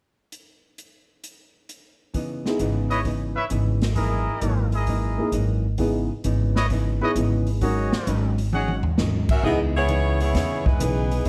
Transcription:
0.32 closed hi-hat
0.78 closed hi-hat
1.24 closed hi-hat
1.69 closed hi-hat
2.14 C#3 E3 B3 D#4, kick, open hi-hat
2.45 B3 D#4 E4 G#4, snare
2.59 G#1 C#3 E3 B3 D#4, closed hi-hat
2.90 E4 B4 C#5 D#5, open hi-hat
3.04 C#3 E3 B3 D#4, kick, open hi-hat
3.36 E4 B4 C#5 E5
3.50 G#1 C#3 E3 B3 D#4, closed hi-hat
3.82 snare, open hi-hat
3.95 F#2 E3 A#3 D#4 E4 G#4 A#4 D#5, kick, open hi-hat
4.41 G#1 F#2 E3 A#3 D#4, closed hi-hat
4.72 E4 G#4 A#4 D#5, open hi-hat
4.87 F#2 E3 A#3 D#4, kick, open hi-hat
5.18 A#3 D#4 E4 G#4
5.32 G#1 F#2 E3 A#3 D#4, closed hi-hat
5.78 C#3 E3 B3 D#4 E4 G#4, kick, open hi-hat
6.24 G#1 C#3 E3 B3 D#4, closed hi-hat
6.56 E4 B4 C#5 D#5, snare
6.70 C#3 E3 B3 D#4, kick, open hi-hat
7.01 B3 D#4 E4 G#4 B4 C#5 D#5
7.15 G#1 C#3 E3 B3 D#4, closed hi-hat
7.47 open hi-hat
7.61 G#2 F#3 C#4 D#4 F#4 G#4 A#4 C#5 D#5, kick, open hi-hat
7.93 snare
8.06 G#1 G#2 F#3 C#4 D#4, closed hi-hat
8.38 open hi-hat
8.52 G#2 F#3 C#4 D#4 F#4 G#4 C#5 F#5, high tom
8.68 high tom
8.83 floor tom
8.98 G#1 G#2 F#3 C#4 D#4, snare
9.29 C#4 F#4 A#4 E5, kick, crash
9.43 C#2 C#3 E3 B3 D#4 E4 G#4 D#5, kick
9.76 B3 E4 G#4 C#5
9.89 C#3 E3 B3 D#4, closed hi-hat
10.20 B3 E4 G#4 C#5, open hi-hat
10.33 E2 C#3 E3 B3 D#4, kick, snare, open hi-hat
10.66 G#3 D#4 E4 B4, kick
10.79 B1 C#3 E3 B3 D#4 G#4, closed hi-hat
11.11 open hi-hat

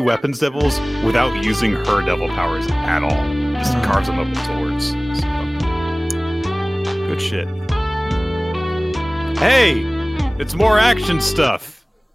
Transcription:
Already playing: C4 D4 E4 G4 A4 D5
0.55 B3 D4
0.61 G1 E4 G4 E5 A5 B5, kick, closed hi-hat, crash
0.65 D4 A4
1.06 E4
1.43 A1 G4, closed hi-hat
1.85 G4, clap, closed hi-hat
2.30 E4
2.68 C2 D4, kick, closed hi-hat
3.05 A3 D4
3.10 D2 D4 E4 F#4 A4 F#5 A5, kick, closed hi-hat
3.17 B4
3.55 B3
3.93 B1 C4, kick, closed hi-hat
4.35 clap, closed hi-hat
4.39 D4
5.19 D2 D4, kick, closed hi-hat
5.56 F#3 B3
5.60 E2 D4 E4 G4 A4 D5 A5, kick, closed hi-hat
5.65 A4 F#5
6.44 F#2 G4, closed hi-hat
6.85 clap, closed hi-hat
7.69 D2 A4, kick, closed hi-hat
8.05 G3 B3
8.11 E2 D4 F#4, kick, closed hi-hat
8.17 B4
8.55 F#4
8.94 D2 E4, closed hi-hat
9.35 E4, clap, closed hi-hat
10.19 F#1, kick, closed hi-hat
10.56 G3 A3 E5
10.60 G1 D4 F#4 B5, kick, closed hi-hat
10.65 B3 E4 A4
11.04 G4
11.44 A1 B4, closed hi-hat

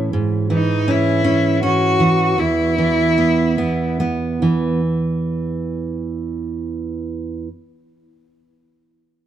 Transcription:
Already playing: A2 E3 E4
0.13 G#2
0.50 E3 D#4
0.88 C#4 E4
1.24 C#4
1.63 C#4 F#4
2.00 E3
2.38 E2 E4
2.78 E3
3.18 B3
3.58 B3
4.00 B3
4.42 E3

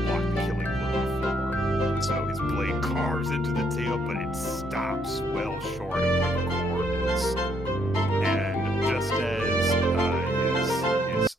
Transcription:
Already playing: A#1 A#2 F3 G3 A#3 D4 F4 G4 A#4 D5 G6
0.07 G3 F4 D5 G5
0.35 G3 F4 A4 D5 G5 A6
0.60 A6
0.65 C2 C3 E4 G4 E5 G6
0.93 G3 E4 C5 G5
1.22 G3 C4 E4 F4 C5 G5 F6
1.51 G1 E4 G4 G6
1.80 G3 E4 G4 C5 G5
1.94 E4 E6
2.08 G3 E4 C5 G5 E6
2.37 D2 D3 A#3 D4 F4 F5 D6
2.67 F3 F4 A#4 A#5
2.82 C4 C6
2.96 F3 A#3 C4 F4 A#4 A#5 C6
3.25 D2 A#3 F4 A#5
3.54 F3 A3 F4 A#4 A5 A#5
3.84 F3 A#3 F4 A#4 A#5
4.13 C2 C3 G3 C4 E5 G5
4.44 G3 E4 C5 C6
4.75 G3 C4 E4 C5 E5 C6
4.89 D4 F4 F5
5.02 G1 E4 G4 G5
5.34 G3 E4 G4 C5 C6
5.48 G4 A#4 A#5
5.62 G3 E4 A4 C5 C6
5.91 F1 F2 A#4 D5 D6
6.21 C3 A3 F4 F5 A5 C6
6.35 A4 C5 C6
6.50 A3 C4 F4 A4 F5 A5 C6
6.79 C2 A4 C5 C6
7.07 A3 F4 F5 A5 C6
7.21 G4 A#4 A#5
7.36 A3 C4 F4 A4 C5 F5 A5 C6
7.65 G1 G2 G4 C5 C6
7.95 G3 A#3 E4 F4 A4 E5 A5 A#5 C6
8.09 G4 A#4 A#5
8.24 A#3 C4 E4 E5 A#5 C6
8.53 G1 G2 E4 G4 A#4 G5
8.82 A#3 E4 E5 A#5 C6
8.96 G4 A#4 A#5
9.10 A#3 C4 E4 A4 C5 E5 A#5 C6
9.39 F1 F2 A#4 D5 D6
9.67 C3 A3 F4 F5 A5 C6
9.83 A4 C5 C6
9.97 A3 C4 F4 A4 F5 A5 C6
10.12 G4 A#4 A#5
10.25 C2 A4 C5 C6
10.54 A3 F4 F5 A5 C6
10.70 G4 A#4 A#5
10.83 A3 C4 F4 A4 C5 F5 A5 C6
11.12 A1 A2 A4 C5 C6

